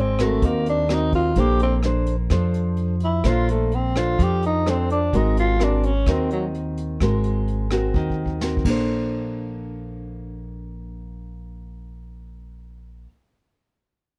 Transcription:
Already playing: G#1 G#3
0.01 C4
0.19 A3 C4 F#4 A#4, cross-stick, closed hi-hat
0.42 D#2 D#3 A#3, kick, closed hi-hat
0.66 D4, closed hi-hat
0.89 C4 D#4 F#4 A#4, cross-stick, closed hi-hat
1.13 F4, kick, closed hi-hat
1.36 A#1 A#3 D4 A4 C5, kick, closed hi-hat
1.40 G4
1.59 C4, closed hi-hat
1.83 D4 A4 C5, cross-stick, closed hi-hat
2.06 closed hi-hat
2.30 F2 F3 D4 A4 C5, kick, cross-stick, closed hi-hat
2.54 closed hi-hat
2.77 closed hi-hat
3.00 E4, closed hi-hat
3.24 A#1 A#3 D4 A4 C5, kick, cross-stick, closed hi-hat
3.28 F4
3.49 A3, closed hi-hat
3.71 C4, closed hi-hat
3.96 D4 F4 A4 C5, cross-stick, closed hi-hat
4.18 F2 F3, kick, closed hi-hat
4.23 G4
4.42 D#4, closed hi-hat
4.66 C4 D4 A4 C5, cross-stick, closed hi-hat
4.90 D4, closed hi-hat
5.13 G#1 G#3 C4 D#4 F#4 A#4, kick, closed hi-hat
5.37 F4, closed hi-hat
5.60 C4 D4 F#4 A#4, cross-stick, closed hi-hat
5.83 C#4, closed hi-hat
6.06 D#2 D#3 C4 F#4 A#4, kick, cross-stick, closed hi-hat
6.12 C4
6.30 F#3, closed hi-hat
6.54 closed hi-hat
6.77 closed hi-hat
7.00 G#1 G#3 C4 F#4 A#4, kick, cross-stick, closed hi-hat
7.24 closed hi-hat
7.48 closed hi-hat
7.71 C4 F#4 A#4, cross-stick, closed hi-hat
7.94 D#2 D#3, kick
8.10 kick
8.26 kick
8.41 C4 F#4 A#4, snare
8.57 kick
8.64 A#1 A#3 D4 A4, kick, crash
8.70 C5

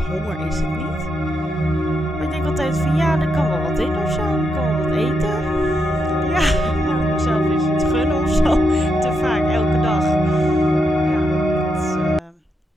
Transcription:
Already playing: D#2 D#3 F#3 D#4 F#4 D#5
6.27 D#2
7.82 A#1
8.33 G#3

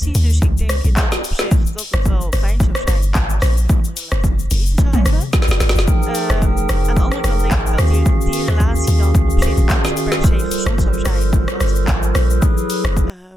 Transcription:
Already playing: D#2
0.03 shaker
0.15 D#2, open hi-hat, shaker
0.30 shaker
0.42 C#2, kick, shaker
0.57 shaker
0.69 cross-stick, open hi-hat, shaker
0.84 A#1, shaker
0.97 kick, clap, shaker
1.12 snare, shaker
1.24 open hi-hat, shaker
1.39 snare, shaker
1.51 kick, shaker
1.66 shaker
1.79 open hi-hat, shaker
1.93 G1, cross-stick, shaker
2.06 kick, shaker
2.21 shaker
2.33 G1, cross-stick, open hi-hat, shaker
2.48 shaker
2.60 kick, shaker
2.75 cross-stick, shaker
2.88 G1, cross-stick, open hi-hat, shaker
3.02 shaker
3.15 G#1, kick, clap, shaker
3.30 shaker
3.42 A#1, cross-stick, open hi-hat, shaker
3.57 shaker
3.69 kick, shaker
3.84 shaker
3.97 open hi-hat, shaker
4.12 F#1, cross-stick, shaker
4.24 kick, shaker
4.39 shaker
4.51 F#1, open hi-hat, shaker
4.66 shaker
4.78 kick, shaker
4.93 A#1, mid tom, shaker
5.06 G#1, cross-stick, open hi-hat, shaker
5.21 shaker
5.33 kick, snare, shaker
5.42 snare
5.48 F#1, snare, shaker
5.60 G#1, snare, open hi-hat, shaker
5.69 snare
5.75 F#1, snare, shaker
5.87 F3 D#4 G#4 A#4 G5, kick, shaker
6.03 shaker
6.15 open hi-hat, shaker
6.30 F1, cross-stick, shaker
6.42 kick, shaker
6.57 shaker
6.69 F1, cross-stick, open hi-hat, shaker
6.84 shaker
6.97 kick, shaker
7.12 cross-stick, shaker
7.24 F1, cross-stick, open hi-hat, shaker
7.39 shaker
7.51 G#1, kick, clap, shaker
7.66 shaker
7.78 D#2 D#3 C#4 F#4 G#4 F5, cross-stick, open hi-hat, shaker
7.94 shaker
8.06 kick, shaker
8.21 shaker
8.33 open hi-hat, shaker
8.48 D#2, cross-stick, shaker
8.60 kick, shaker
8.75 shaker
8.87 D#2, open hi-hat, shaker
9.03 shaker
9.15 C#2, kick, shaker
9.30 shaker
9.42 cross-stick, open hi-hat, shaker
9.57 A#1, shaker
9.69 kick, clap, shaker
9.84 snare, shaker
9.97 open hi-hat, shaker
10.12 snare, shaker
10.24 G3 F4 A4 A#4 C5, kick, shaker
10.39 shaker
10.51 open hi-hat, shaker
10.66 G1, cross-stick, shaker
10.78 kick, shaker
10.93 shaker
11.05 G1, cross-stick, open hi-hat, shaker
11.21 shaker
11.33 kick, shaker
11.48 cross-stick, shaker
11.60 G1, cross-stick, open hi-hat, shaker
11.75 shaker
11.88 G#1, kick, clap, shaker
12.03 shaker
12.15 A#1, cross-stick, open hi-hat, shaker
12.30 shaker
12.42 F#3 E4 G#4 A4 B4, kick, shaker
12.57 shaker
12.70 open hi-hat, shaker
12.84 F#1, cross-stick, shaker
12.97 kick, shaker

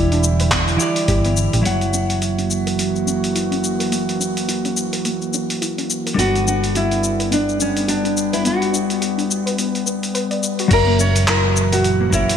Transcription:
Already playing: E1 D3 E3 G3 E4 G4 D5
0.12 D4, open hi-hat, shaker
0.24 shaker
0.40 B4, open hi-hat, shaker
0.51 B3, kick, clap, open hi-hat, shaker
0.68 open hi-hat, shaker
0.77 E3 E4 G4, shaker
0.82 D5
0.96 open hi-hat, shaker
1.08 G1 G4, kick, open hi-hat, shaker
1.25 B3, open hi-hat, shaker
1.37 shaker
1.53 A1 G4, open hi-hat, shaker
1.62 F#1 F#3 A#3 E4 C#5, open hi-hat
1.66 E3 A#3 F#4 F#5, shaker
1.81 open hi-hat, shaker
1.94 C#4, shaker
2.10 open hi-hat, shaker
2.22 E4, open hi-hat, shaker
2.38 C#4, open hi-hat, shaker
2.51 shaker
2.66 A#4, open hi-hat, shaker
2.78 A#3, open hi-hat, shaker
2.96 shaker
3.06 C#4, shaker
3.24 open hi-hat, shaker
3.35 E4, open hi-hat, shaker
3.51 C#4, open hi-hat, shaker
3.64 shaker
3.79 A#4, open hi-hat, shaker
3.91 A#3, open hi-hat, shaker
4.09 open hi-hat, shaker
4.20 C#4, shaker
4.37 open hi-hat, shaker
4.48 E4, open hi-hat, shaker
4.65 C#4, open hi-hat, shaker
4.77 shaker
4.93 A#4, open hi-hat, shaker
5.05 A#3, open hi-hat, shaker
5.22 shaker
5.34 C#4, shaker
5.50 open hi-hat, shaker
5.62 E4, open hi-hat, shaker
5.78 C#4, open hi-hat, shaker
5.90 shaker
6.06 A#4, open hi-hat, shaker
6.14 G1 G3 B3 D4 A4 B4
6.19 G3 B3 F#4 F#5, open hi-hat, shaker
6.35 open hi-hat, shaker
6.47 D4 F#4, shaker
6.64 open hi-hat, shaker
6.75 E4 F#4, open hi-hat, shaker
6.91 D4, open hi-hat, shaker
7.04 shaker
7.19 B4, open hi-hat, shaker
7.31 B3 D4, open hi-hat, shaker
7.49 shaker
7.59 C#4 D4, shaker
7.77 open hi-hat, shaker
7.88 D4 F#4, open hi-hat, shaker
8.04 D4, open hi-hat, shaker
8.17 shaker
8.33 E4 B4, open hi-hat, shaker
8.45 B3 F#4, open hi-hat, shaker
8.62 open hi-hat, shaker
8.73 D4, shaker
8.90 open hi-hat, shaker
9.01 F#4, open hi-hat, shaker
9.18 D4, open hi-hat, shaker
9.31 shaker
9.46 B4, open hi-hat, shaker
9.56 B3 E4, open hi-hat, shaker
9.75 open hi-hat, shaker
9.86 B3, shaker
10.03 open hi-hat, shaker
10.14 B4, open hi-hat, shaker
10.31 D5, open hi-hat, shaker
10.43 shaker
10.59 F#4, open hi-hat, shaker
10.68 F#1 A#2 E3 F#3 F#4 A#4 C#5, kick, open hi-hat, crash, shaker
10.73 A#4 E5
10.87 A#3
10.99 C#4 C#5, shaker
11.16 open hi-hat, shaker
11.28 E4 A#4, clap, open hi-hat, shaker
11.44 F#4
11.57 shaker
11.72 F#4 A#4, open hi-hat, shaker
11.84 open hi-hat, shaker
12.00 A#3
12.10 F#3 C#4 E4 F#4 A#4 C#5, kick, shaker
12.15 E5
12.29 open hi-hat, shaker

